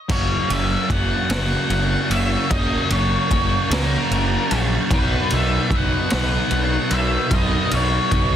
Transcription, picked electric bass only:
0.09 0.35 F#1 medium
0.50 0.75 F#1 medium
0.90 1.15 F#1 medium
1.29 1.55 F#1 loud
1.70 1.95 F#1 medium
2.10 2.35 F#1 medium
2.51 2.76 F#1 medium
2.90 3.16 F#1 medium
3.31 3.56 F#1 medium
3.70 3.96 C#2 loud
4.11 4.36 F#1 medium
4.52 4.77 A#1 medium
4.91 5.16 B1 medium
5.32 5.57 B1 medium
5.70 5.96 B1 medium
6.13 6.38 B1 loud
6.51 6.77 B1 medium
6.91 7.16 B1 medium
7.31 7.56 B1 medium
7.72 7.97 B1 medium
8.12 8.36 B1 medium

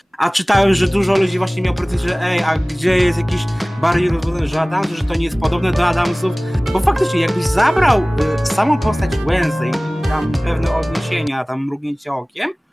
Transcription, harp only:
0.54 0.83 A#2 medium
0.54 0.83 A3 medium
0.54 0.83 D4 medium
0.54 0.84 C5 loud
0.85 1.14 A#2 medium
0.85 1.14 A3 medium
0.85 1.14 D4 medium
0.85 1.14 C5 loud
1.15 2.06 A#2 medium
1.15 2.08 A3 medium
1.15 2.08 D4 medium
1.15 2.09 C5 loud
2.07 3.05 A#2 medium
2.07 3.06 A3 medium
2.07 3.07 D4 medium
2.07 3.07 C5 medium
3.00 3.28 A2 medium
3.00 3.28 G#3 medium
3.00 3.29 C#4 medium
3.00 3.29 B4 loud
3.29 3.59 A2 medium
3.29 3.60 G#3 medium
3.29 3.59 C#4 medium
3.29 3.59 B4 medium
3.60 3.96 A2 medium
3.60 3.96 G#3 medium
3.60 3.92 C#4 medium
3.60 3.92 B4 loud
3.91 4.50 D#3 medium
3.91 4.49 D4 medium
3.91 4.49 F4 medium
3.91 4.49 G4 loud
4.51 5.50 D#3 medium
4.51 5.09 D4 medium
4.51 5.09 F4 medium
4.51 5.10 G4 loud
5.44 5.73 A#2 loud
5.44 5.73 A3 medium
5.44 5.73 D4 medium
5.44 5.74 C5 loud
5.74 6.04 A#2 medium
5.74 6.03 A3 medium
5.74 6.04 D4 medium
5.74 6.04 C5 loud
6.05 6.96 A#2 medium
6.05 6.97 A3 medium
6.05 6.98 D4 medium
6.05 6.98 C5 loud
6.97 7.94 A#2 medium
6.97 7.96 A3 medium
6.97 7.97 D4 medium
6.97 7.97 C5 loud
7.90 8.17 A2 medium
7.90 8.18 G#3 medium
7.90 8.19 C#4 medium
7.90 8.19 B4 loud
8.19 8.49 A2 medium
8.19 8.49 G#3 medium
8.19 8.48 C#4 medium
8.19 8.49 B4 loud
8.50 8.86 A2 medium
8.50 8.86 G#3 medium
8.50 8.81 C#4 medium
8.50 8.82 B4 loud
8.81 9.40 D#3 medium
8.81 9.38 D4 medium
8.81 9.39 F4 medium
8.81 9.39 G4 loud
9.41 10.39 D#3 loud
9.41 9.99 D4 medium
9.41 9.99 F4 medium
9.41 10.00 G4 loud
10.34 10.63 A#2 loud
10.34 10.63 A3 medium
10.34 10.63 D4 medium
10.34 10.63 C5 loud
10.64 10.94 A#2 medium
10.64 10.93 A3 medium
10.64 10.94 D4 medium
10.64 10.94 C5 loud
10.95 11.28 A#2 medium
10.95 11.28 A3 medium
10.95 11.28 D4 medium
10.95 11.28 C5 loud

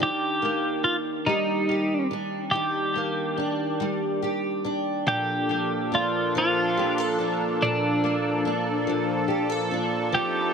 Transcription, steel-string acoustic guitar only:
0.00 2.52 D#3 medium
0.00 0.42 A#3 soft
0.00 2.10 D4 medium
0.00 1.68 G4 soft
0.42 2.95 A#3 soft
1.26 3.79 G3 medium
1.69 4.21 G4 medium
2.11 3.37 D4 medium
2.53 5.07 D#3 medium
2.95 5.49 A#3 soft
3.37 4.64 D4 soft
3.80 5.16 G3 medium
4.22 5.16 G4 medium
4.64 5.91 D4 soft
5.07 7.61 A#2 medium
5.49 8.03 A#3 soft
5.92 7.17 D4 soft
6.35 8.87 F3 medium
6.77 6.98 G4 medium
6.98 9.27 A4 soft
7.19 8.44 D4 medium
7.62 10.13 A#2 medium
8.04 10.21 A#3 soft
8.45 9.70 D4 soft
8.87 10.12 F3 medium
9.28 9.50 G4 medium
9.50 10.21 A4 soft
9.71 10.21 D4 medium
10.12 10.54 F3 medium

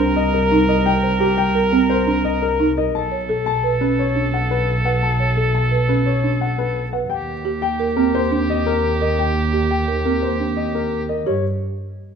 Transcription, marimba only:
0.00 0.22 D4 medium
0.52 0.74 D#4 medium
0.68 0.91 A#4 medium
1.03 1.26 C5 medium
1.20 1.43 G4 medium
1.55 1.78 A#4 medium
1.73 1.95 C4 medium
2.07 2.30 D4 medium
2.60 2.82 D#4 medium
2.77 2.99 A#4 medium
3.12 3.34 C#5 medium
3.29 3.51 A4 medium
3.64 3.86 B4 medium
3.81 4.03 C#4 medium
4.16 4.38 D4 medium
4.85 5.07 B4 soft
5.20 5.42 C#5 soft
5.37 5.59 A4 soft
5.72 5.94 B4 soft
5.89 6.11 C#4 soft
6.24 6.46 D4 soft
6.93 7.16 B4 soft
7.45 7.67 G4 medium
7.80 8.02 A#4 medium
7.97 8.19 C4 medium
8.32 8.54 D4 medium
9.01 9.23 A#4 medium
9.53 9.76 G4 soft
9.88 10.10 A#4 soft
10.05 10.28 C4 soft
10.40 10.62 D4 soft
11.09 11.32 A#4 soft
11.26 11.43 G4 medium

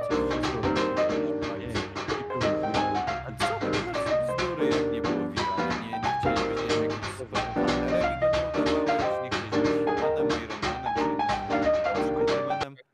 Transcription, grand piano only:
0.01 0.12 D5 medium
0.10 0.28 D#3 medium
0.10 0.29 G3 medium
0.10 0.29 A#3 medium
0.10 0.29 D4 medium
0.14 0.32 C5 medium
0.33 0.44 D#4 medium
0.45 0.64 G4 medium
0.64 1.07 D#3 medium
0.64 1.07 G3 medium
0.64 1.07 A#3 medium
0.64 1.07 C4 medium
0.64 0.76 A#4 medium
0.77 0.96 C5 medium
0.97 1.05 D#5 loud
1.09 2.00 D#3 medium
1.09 2.01 G3 soft
1.09 2.01 A#3 medium
1.09 2.01 D4 medium
2.11 2.29 G#4 medium
2.30 2.41 C5 medium
2.42 2.73 D#3 medium
2.42 2.73 G3 soft
2.42 2.73 G#3 soft
2.42 2.73 C4 medium
2.42 2.62 D#5 medium
2.63 2.74 G5 loud
2.75 2.92 D#3 medium
2.75 2.93 G3 medium
2.75 2.93 G#3 medium
2.75 2.93 C4 medium
2.75 2.95 G#5 loud
2.94 3.06 F#5 medium
3.07 3.19 F5 medium
3.43 3.91 F5 medium
3.61 3.72 D#3 medium
3.61 3.72 G3 medium
3.61 3.72 G#3 medium
3.61 3.72 C4 medium
3.95 4.06 D5 medium
4.10 4.27 D#5 medium
4.29 4.58 C5 medium
4.58 5.01 D#3 medium
4.58 5.02 G3 medium
4.58 5.02 A#3 medium
4.58 5.02 D4 medium
5.04 5.22 F3 medium
5.04 5.22 G3 medium
5.04 5.23 B3 medium
5.04 5.23 D4 medium
5.39 5.88 B5 loud
5.58 5.69 F3 medium
5.58 5.69 G3 medium
5.58 5.69 B3 medium
5.58 5.69 F4 medium
5.93 6.04 G5 medium
6.05 6.24 G#5 medium
6.23 6.66 D#3 medium
6.23 6.66 G3 medium
6.23 6.66 A#3 medium
6.23 6.67 C4 medium
6.23 6.55 F5 medium
6.68 6.87 D#3 medium
6.68 6.87 G3 medium
6.68 6.87 A#3 medium
6.68 6.87 D#4 medium
7.38 7.85 G5 medium
7.56 7.98 F3 medium
7.56 7.98 G3 medium
7.56 7.98 B3 medium
7.56 7.98 D4 medium
7.91 8.01 D#5 medium
8.03 8.21 F5 medium
8.22 8.51 D#5 loud
8.54 8.96 D#3 medium
8.54 8.96 G3 medium
8.54 8.97 A#3 medium
8.54 8.97 D4 medium
8.88 8.99 F4 medium
8.88 8.99 F5 loud
9.02 9.20 G4 medium
9.02 9.20 C5 medium
9.02 9.20 D#5 medium
9.02 9.20 G5 medium
9.52 9.94 D#3 medium
9.52 9.95 G3 medium
9.52 9.95 A#3 medium
9.52 9.95 D4 medium
9.87 9.99 G#4 medium
9.87 9.98 G#5 medium
10.02 10.13 A#4 medium
10.02 10.13 D#5 medium
10.02 10.13 G5 medium
10.02 10.13 A#5 medium
10.18 10.29 D#3 medium
10.18 10.29 G3 medium
10.18 10.29 A#3 medium
10.18 10.29 D4 medium
10.66 10.84 G5 medium
10.86 10.97 G#5 medium
10.95 11.14 D#3 medium
10.95 11.14 G3 medium
10.95 11.14 A#3 medium
10.95 11.14 D4 medium
11.00 11.17 A#5 medium
11.19 11.30 G#5 loud
11.32 11.50 G5 medium
11.48 11.60 D#3 medium
11.48 11.60 G3 medium
11.48 11.60 A#3 medium
11.48 11.61 D4 medium
11.53 11.63 F5 medium
11.65 11.83 D#5 loud
11.85 11.96 F5 medium
11.94 12.43 D#3 medium
11.94 12.44 G3 medium
11.94 12.44 A#3 medium
11.94 12.44 D4 medium
11.98 12.16 G5 medium
12.20 12.29 A#4 medium
12.31 12.49 D5 medium
12.50 12.61 G5 loud

